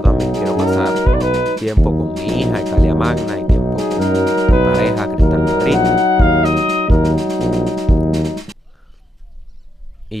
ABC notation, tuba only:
X:1
M:7/8
L:1/8
Q:1/4=123
K:Ebm
V:1 name="Tuba" clef=bass
=B,,,2 ^F,,2 B,,,3 | E,,2 B,,,2 E,,3 | =B,,,2 ^F,,2 B,,,3 | E,,2 B,,,2 E,,3 |
E,,2 B,,,2 E,,3 |]